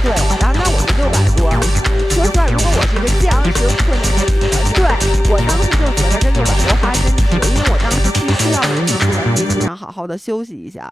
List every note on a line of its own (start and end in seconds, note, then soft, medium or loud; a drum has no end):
0.00 9.68 G4 medium
0.00 9.68 D5 medium
0.00 3.16 A5 medium
0.05 0.12 G1 medium
0.05 snare medium
0.05 clap soft
0.05 closed hi-hat soft
0.16 0.24 G1 loud
0.16 0.33 G1 medium
0.16 closed hi-hat medium
0.16 open hi-hat loud
0.16 shaker medium
0.30 0.36 G3 medium
0.30 snare soft
0.30 closed hi-hat soft
0.30 shaker soft
0.40 0.45 G2 loud
0.40 kick loud
0.40 closed hi-hat medium
0.40 shaker soft
0.54 0.60 G2 loud
0.54 snare medium
0.54 closed hi-hat soft
0.65 0.81 G1 loud
0.65 0.69 G2 medium
0.65 closed hi-hat medium
0.65 open hi-hat loud
0.65 shaker medium
0.78 0.84 G1 medium
0.78 closed hi-hat soft
0.78 shaker soft
0.89 0.97 F2 medium
0.89 kick loud
0.89 snare loud
0.89 clap loud
0.89 closed hi-hat medium
0.89 open hi-hat medium
0.89 shaker soft
1.03 1.15 F2 medium
1.03 closed hi-hat soft
1.13 1.29 G2 medium
1.13 1.24 G2 medium
1.13 snare soft
1.13 closed hi-hat medium
1.13 open hi-hat loud
1.13 shaker medium
1.27 1.36 G2 medium
1.27 kick medium
1.27 closed hi-hat soft
1.27 shaker soft
1.38 1.45 G2 medium
1.38 kick loud
1.38 closed hi-hat medium
1.38 shaker soft
1.51 1.58 G1 loud
1.51 1.63 A#2 loud
1.51 closed hi-hat soft
1.62 1.78 G1 loud
1.62 1.69 G3 medium
1.62 cross-stick medium
1.62 closed hi-hat medium
1.62 open hi-hat loud
1.62 shaker medium
1.75 1.79 G2 loud
1.75 closed hi-hat soft
1.75 shaker soft
1.86 2.01 A2 medium
1.86 2.06 G4 medium
1.86 kick loud
1.86 snare loud
1.86 clap loud
1.86 closed hi-hat medium
1.86 shaker soft
1.99 2.03 G2 medium
1.99 closed hi-hat soft
2.10 2.26 G1 loud
2.10 2.15 D3 medium
2.10 closed hi-hat medium
2.10 open hi-hat loud
2.10 shaker medium
2.24 2.29 G3 medium
2.24 closed hi-hat soft
2.24 shaker soft
2.34 2.42 G2 medium
2.34 kick loud
2.34 closed hi-hat medium
2.34 shaker soft
2.48 2.60 A#2 loud
2.48 closed hi-hat soft
2.59 2.75 G1 loud
2.59 2.66 G2 medium
2.59 open hi-hat loud
2.59 open hi-hat medium
2.59 shaker medium
2.71 2.81 F2 medium
2.71 snare soft
2.71 closed hi-hat soft
2.71 shaker soft
2.82 kick loud
2.82 snare loud
2.82 clap loud
2.82 closed hi-hat medium
2.82 shaker soft
2.96 3.02 G3 medium
2.96 cross-stick medium
2.96 closed hi-hat soft
3.01 9.12 A#5 medium
3.07 3.14 G1 loud
3.07 3.23 G1 medium
3.07 closed hi-hat medium
3.07 open hi-hat loud
3.07 shaker medium
3.20 3.24 G2 medium
3.20 kick medium
3.20 closed hi-hat soft
3.20 shaker soft
3.31 3.38 G2 medium
3.31 kick loud
3.31 closed hi-hat medium
3.31 shaker soft
3.44 3.51 G1 loud
3.44 3.50 F3 loud
3.44 closed hi-hat soft
3.55 3.71 G1 loud
3.55 3.60 D3 medium
3.55 cross-stick medium
3.55 closed hi-hat medium
3.55 open hi-hat loud
3.55 shaker medium
3.69 3.75 G2 loud
3.69 snare medium
3.69 closed hi-hat soft
3.69 shaker soft
3.79 3.87 A2 medium
3.79 kick loud
3.79 snare loud
3.79 clap loud
3.79 closed hi-hat medium
3.79 shaker soft
3.92 3.99 G1 medium
3.92 snare medium
3.92 clap soft
3.92 closed hi-hat soft
4.03 4.11 G1 loud
4.03 4.20 G1 medium
4.03 closed hi-hat medium
4.03 open hi-hat loud
4.03 shaker medium
4.17 4.23 G3 medium
4.17 4.24 G4 medium
4.17 snare soft
4.17 closed hi-hat soft
4.17 shaker soft
4.28 4.32 G2 loud
4.28 4.36 G4 medium
4.28 kick loud
4.28 closed hi-hat loud
4.28 closed hi-hat medium
4.28 shaker soft
4.41 4.47 G2 loud
4.41 snare medium
4.41 closed hi-hat soft
4.52 4.68 G1 loud
4.52 4.56 D3 medium
4.52 closed hi-hat medium
4.52 open hi-hat loud
4.52 shaker medium
4.65 4.71 G2 loud
4.65 closed hi-hat soft
4.65 shaker soft
4.76 4.84 A2 medium
4.76 kick loud
4.76 snare loud
4.76 clap loud
4.76 closed hi-hat medium
4.76 open hi-hat medium
4.76 shaker soft
4.90 4.96 G1 medium
4.90 cross-stick medium
4.90 closed hi-hat soft
5.00 5.08 G1 loud
5.00 5.17 G1 medium
5.00 5.09 G4 medium
5.00 snare soft
5.00 closed hi-hat medium
5.00 open hi-hat loud
5.00 shaker medium
5.14 5.20 G3 medium
5.14 5.21 G4 medium
5.14 kick medium
5.14 closed hi-hat soft
5.14 shaker soft
5.24 5.32 G2 medium
5.24 kick loud
5.24 closed hi-hat medium
5.24 shaker soft
5.38 5.45 G1 loud
5.38 5.50 A#2 loud
5.38 closed hi-hat soft
5.49 5.65 G1 loud
5.49 5.56 G3 medium
5.49 cross-stick medium
5.49 closed hi-hat medium
5.49 open hi-hat loud
5.49 shaker medium
5.62 5.66 G2 loud
5.62 closed hi-hat soft
5.62 shaker soft
5.72 5.88 A2 medium
5.72 kick loud
5.72 snare loud
5.72 clap loud
5.72 closed hi-hat medium
5.72 shaker soft
5.86 5.90 G2 medium
5.86 closed hi-hat soft
5.97 6.13 G1 medium
5.97 6.02 D3 medium
5.97 closed hi-hat medium
5.97 open hi-hat loud
5.97 shaker medium
6.11 6.17 G3 medium
6.11 closed hi-hat soft
6.11 shaker soft
6.21 6.29 G2 medium
6.21 kick loud
6.21 closed hi-hat medium
6.21 shaker soft
6.35 6.47 A#2 loud
6.35 closed hi-hat soft
6.46 6.62 G1 loud
6.46 6.53 G2 medium
6.46 open hi-hat loud
6.46 open hi-hat medium
6.46 shaker medium
6.59 6.68 F2 medium
6.59 snare medium
6.59 closed hi-hat soft
6.59 shaker soft
6.69 6.77 A2 medium
6.69 kick loud
6.69 snare loud
6.69 clap loud
6.69 closed hi-hat medium
6.69 shaker soft
6.83 6.89 G3 medium
6.83 cross-stick medium
6.83 closed hi-hat soft
6.94 7.01 G1 loud
6.94 7.10 G1 medium
6.94 closed hi-hat medium
6.94 open hi-hat loud
6.94 shaker medium
7.07 7.11 G2 medium
7.07 kick medium
7.07 closed hi-hat soft
7.07 shaker soft
7.18 7.26 G2 medium
7.18 kick loud
7.18 closed hi-hat loud
7.18 closed hi-hat medium
7.18 shaker soft
7.31 7.38 G1 loud
7.31 7.37 F3 loud
7.31 closed hi-hat soft
7.42 7.58 G1 loud
7.42 7.47 D3 medium
7.42 cross-stick medium
7.42 closed hi-hat medium
7.42 open hi-hat loud
7.42 shaker medium
7.55 7.62 G2 loud
7.55 snare medium
7.55 closed hi-hat soft
7.55 shaker soft
7.66 7.74 A2 medium
7.66 kick loud
7.66 snare loud
7.66 clap loud
7.66 closed hi-hat loud
7.66 closed hi-hat medium
7.66 shaker soft
7.79 7.86 G1 medium
7.79 snare medium
7.79 clap soft
7.79 closed hi-hat soft
7.91 7.98 G1 loud
7.91 8.07 G1 loud
7.91 closed hi-hat medium
7.91 open hi-hat loud
7.91 shaker medium
8.04 8.10 G3 medium
8.04 closed hi-hat soft
8.04 shaker soft
8.14 8.19 G2 loud
8.14 closed hi-hat medium
8.14 closed hi-hat loud
8.14 shaker soft
8.28 8.34 G2 loud
8.28 snare medium
8.28 closed hi-hat soft
8.39 8.54 A2 medium
8.39 closed hi-hat medium
8.39 open hi-hat loud
8.39 shaker medium
8.52 8.56 F2 medium
8.52 closed hi-hat soft
8.52 shaker soft
8.63 8.78 D3 medium
8.63 snare medium
8.63 clap loud
8.63 closed hi-hat medium
8.63 open hi-hat medium
8.63 shaker soft
8.77 8.89 F3 loud
8.77 closed hi-hat soft
8.87 8.95 G2 loud
8.87 closed hi-hat medium
8.87 open hi-hat loud
8.87 shaker medium
9.01 9.10 G2 loud
9.01 clap medium
9.01 closed hi-hat soft
9.01 shaker soft
9.12 9.19 G2 medium
9.12 9.68 G3 medium
9.12 9.68 D4 medium
9.12 9.68 A#4 medium
9.12 9.68 D5 medium
9.12 shaker soft
9.25 9.38 A#2 loud
9.36 9.43 G3 medium
9.36 shaker medium
9.49 9.53 G2 loud
9.49 shaker soft
9.60 9.68 A2 medium
9.60 shaker soft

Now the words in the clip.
对，然后那我就六百多。说实话，如果我是一个健，当时困的那德行，对我当时就觉得这六百多花真值，因为我当时必须要马上坐在飞机上好好的休息一下。